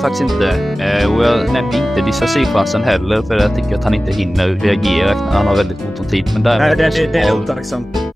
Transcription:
0.00 0.23 G2 medium
0.00 0.49 G2 medium
0.00 0.24 F#3 medium
0.00 0.24 B3 medium
0.00 0.24 D4 medium
0.00 closed hi-hat soft
0.06 0.28 B3 medium
0.27 0.50 D2 medium
0.27 0.96 F#3 medium
0.27 0.55 G#3 medium
0.27 0.96 B3 medium
0.27 0.96 D4 medium
0.27 kick soft
0.27 cross-stick medium
0.27 closed hi-hat soft
0.51 0.96 D2 loud
0.51 1.45 D3 medium
0.51 0.75 A3 medium
0.51 kick medium
0.51 closed hi-hat medium
0.75 0.92 D3 soft
0.75 closed hi-hat soft
0.99 1.44 D2 medium
0.99 1.46 F#3 medium
0.99 1.25 F#3 medium
0.99 1.46 B3 medium
0.99 1.46 D4 medium
0.99 cross-stick medium
0.99 closed hi-hat soft
1.23 1.50 A3 medium
1.23 kick soft
1.23 closed hi-hat soft
1.47 2.15 C#2 medium
1.47 2.41 C#3 medium
1.47 1.62 G3 medium
1.47 1.72 B3 medium
1.47 1.62 B3 medium
1.47 1.62 E4 medium
1.47 kick medium
1.47 closed hi-hat medium
1.71 2.40 G3 medium
1.71 2.40 B3 medium
1.71 1.98 D4 medium
1.71 2.40 E4 medium
1.71 cross-stick medium
1.71 closed hi-hat soft
1.95 2.20 C#4 medium
1.95 closed hi-hat soft
2.19 2.41 G2 medium
2.19 2.47 E4 medium
2.19 kick soft
2.19 closed hi-hat soft
2.43 2.87 F#2 loud
2.43 3.37 F#2 medium
2.43 3.36 E3 soft
2.43 3.36 A#3 medium
2.43 3.36 D4 medium
2.43 2.92 D4 medium
2.43 kick medium
2.43 cross-stick medium
2.43 closed hi-hat medium
2.67 closed hi-hat soft
2.91 3.35 C#2 medium
2.91 closed hi-hat soft
3.15 kick soft
3.15 closed hi-hat soft
3.39 4.07 B1 medium
3.39 4.32 B2 medium
3.39 3.83 E3 medium
3.39 3.83 A3 medium
3.39 3.83 D4 medium
3.39 kick medium
3.39 cross-stick medium
3.39 closed hi-hat medium
3.63 closed hi-hat soft
3.87 4.35 E3 medium
3.87 4.35 A3 soft
3.87 4.35 D4 medium
3.87 closed hi-hat soft
4.11 4.33 F#2 medium
4.11 kick soft
4.11 cross-stick medium
4.11 closed hi-hat soft
4.35 5.28 F#2 medium
4.35 4.80 F#2 loud
4.35 kick medium
4.35 closed hi-hat medium
4.59 5.27 E3 medium
4.59 5.28 A3 medium
4.59 closed hi-hat soft
4.83 5.28 C#2 medium
4.83 5.34 C#4 medium
4.83 cross-stick medium
4.83 closed hi-hat soft
5.07 kick soft
5.07 closed hi-hat soft
5.31 5.99 D2 loud
5.31 6.25 D3 medium
5.31 5.62 F#3 medium
5.31 5.62 C4 medium
5.31 5.56 D4 medium
5.31 5.62 E4 medium
5.31 kick medium
5.31 closed hi-hat medium
5.55 cross-stick medium
5.55 closed hi-hat soft
5.79 6.47 F#3 medium
5.79 6.47 C4 medium
5.79 6.47 E4 medium
5.79 closed hi-hat soft
6.02 6.25 A1 medium
6.02 kick soft
6.02 closed hi-hat soft
6.26 6.71 A1 loud
6.26 7.20 A2 medium
6.26 kick medium
6.26 cross-stick medium
6.26 closed hi-hat medium
6.50 7.19 F#3 medium
6.50 7.19 C4 medium
6.50 7.19 E4 medium
6.50 closed hi-hat soft
6.74 7.19 A1 medium
6.74 7.20 A3 medium
6.74 closed hi-hat soft
6.98 kick soft
6.98 closed hi-hat soft
7.22 7.90 G1 medium
7.22 8.12 G3 medium
7.22 7.91 B3 medium
7.22 7.38 B3 medium
7.22 7.91 E4 medium
7.22 7.91 A4 medium
7.22 kick medium
7.22 cross-stick medium
7.22 closed hi-hat medium
7.46 closed hi-hat soft
7.70 closed hi-hat soft
7.94 8.12 D2 loud
7.94 8.12 B3 medium
7.94 8.12 E4 medium
7.94 8.12 A4 medium
7.94 kick soft
7.94 cross-stick medium
7.94 closed hi-hat soft

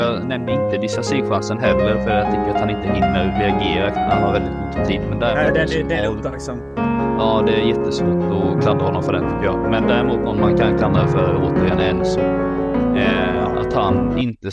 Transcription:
0.00 0.52 F2 medium
0.00 0.46 G#3 soft
0.00 0.46 F4 soft
0.00 0.46 G#4 soft
0.00 0.49 D#5 medium
0.00 0.53 F5 medium
0.47 1.07 G#2 medium
0.47 0.93 C5 medium
0.93 1.08 A#4 medium
1.07 1.63 G#3 soft
1.07 1.63 F4 soft
1.07 1.66 G#4 medium
1.64 2.24 C2 medium
1.64 1.80 C5 medium
1.79 2.10 D#5 medium
2.10 2.25 F#5 medium
2.25 2.84 G#3 soft
2.25 2.85 D#4 soft
2.25 2.85 G#4 medium
2.25 2.56 G#5 medium
2.55 2.87 F5 medium
2.87 3.49 C2 medium
2.87 3.03 D#5 medium
3.02 3.34 F5 medium
3.35 3.50 F#5 medium
3.49 4.09 F#3 soft
3.49 4.09 D#4 soft
3.49 4.09 G#4 medium
3.49 3.80 G#5 medium
3.80 3.96 D#5 medium
3.96 4.12 F#5 medium
4.07 4.73 C#2 medium
4.07 4.77 F5 medium
4.12 4.74 F3 soft
4.12 4.74 C#4 soft
4.12 4.75 G#4 soft
4.76 5.43 G#1 medium
4.76 5.41 F#3 soft
4.76 5.41 C4 soft
4.76 5.41 G#4 soft
4.76 5.27 D#5 medium
5.27 5.44 C5 medium
5.41 6.72 C#2 medium
5.41 6.73 F3 soft
5.41 6.74 C#4 soft
5.41 6.74 G#4 soft
5.41 6.12 C#5 medium
6.77 6.98 C#2 medium
6.77 7.38 A#3 medium
6.98 7.16 C#4 soft
6.98 7.17 F4 soft
6.98 7.17 G#4 soft
7.19 7.37 C#4 soft
7.19 7.37 F4 soft
7.19 7.38 G#4 soft
7.37 7.99 G#3 medium
7.37 7.57 C#4 soft
7.37 7.58 F4 soft
7.37 7.58 G#4 soft
7.59 7.78 C#4 soft
7.59 7.78 F4 soft
7.59 7.79 G#4 soft
7.79 7.98 C#4 soft
7.79 7.98 F4 soft
7.79 7.99 G#4 soft
7.98 8.20 F2 medium
7.98 8.44 F3 medium
8.20 8.38 C#4 soft
8.20 8.38 F4 soft
8.20 8.39 G#4 soft
8.40 8.60 D#3 medium
8.40 8.58 C#4 medium
8.40 8.58 F4 soft
8.40 8.59 G#4 soft
8.58 9.23 C#3 medium
8.58 8.78 C#4 soft
8.58 8.79 F4 soft
8.58 8.79 G#4 medium
8.79 9.00 C#4 soft
8.79 9.00 F4 soft
8.79 9.01 G#4 soft
9.02 9.22 C#4 soft
9.02 9.22 F4 soft
9.02 9.22 G#4 soft
9.21 9.44 A#1 medium
9.21 9.83 A#3 medium
9.44 9.62 C#4 soft
9.44 9.62 F4 soft
9.44 9.62 A#4 medium
9.63 9.82 C#4 soft
9.63 9.82 F4 medium
9.63 9.82 A#4 medium
9.82 10.40 G#3 medium
9.82 10.01 C#4 soft
9.82 10.01 F4 soft
9.82 10.01 A#4 medium
10.02 10.19 C#4 soft
10.02 10.20 F4 medium
10.02 10.20 A#4 medium
10.20 10.38 C#4 soft
10.20 10.39 F4 soft
10.20 10.39 A#4 soft
10.38 10.59 C#2 medium
10.38 10.82 F3 loud
10.58 10.76 C#4 medium
10.58 10.77 F4 medium
10.58 10.77 A#4 medium
10.78 10.97 D#3 medium
10.78 10.95 C#4 medium
10.78 10.96 F4 medium
10.78 10.96 A#4 medium
10.95 11.57 C#3 medium
10.95 11.15 C#4 soft
10.95 11.15 F4 soft
10.95 11.16 A#4 soft
11.18 11.36 C#4 medium
11.18 11.36 F4 medium
11.18 11.36 A#4 medium
11.37 11.56 C#4 soft
11.37 11.56 F4 soft
11.37 11.57 A#4 medium
11.56 11.78 A1 medium
11.56 12.18 F#3 loud
11.79 11.97 F#4 soft
11.79 11.97 A4 medium
11.79 11.98 C#5 medium
12.00 12.18 F#4 soft
12.00 12.18 A4 soft
12.00 12.18 C#5 medium
12.18 12.76 C#4 loud
12.18 12.37 F#4 medium
12.18 12.37 A4 soft
12.18 12.37 C#5 medium
12.38 12.56 F#4 soft
12.38 12.56 A4 soft
12.38 12.56 C#5 medium
12.58 12.75 F#4 soft
12.58 12.75 A4 soft
12.58 12.75 C#5 soft
12.74 12.95 A1 medium
12.74 13.04 B3 medium
12.96 13.13 F#4 medium
12.96 13.13 B4 soft
12.96 13.13 D#5 medium
13.04 13.61 A3 medium
13.16 13.32 F#4 soft
13.16 13.33 B4 medium
13.16 13.33 D#5 medium
13.34 13.51 F#4 medium
13.34 13.51 B4 medium
13.34 13.51 D#5 medium
13.52 13.69 F#4 soft
13.52 13.69 B4 soft
13.52 13.70 D#5 medium
13.71 13.89 F#4 soft
13.71 13.89 B4 soft
13.71 13.89 D#5 soft
13.89 14.10 G#1 medium
13.89 14.21 B3 medium
14.11 14.21 E4 soft
14.11 14.21 B4 soft
14.11 14.21 E5 soft

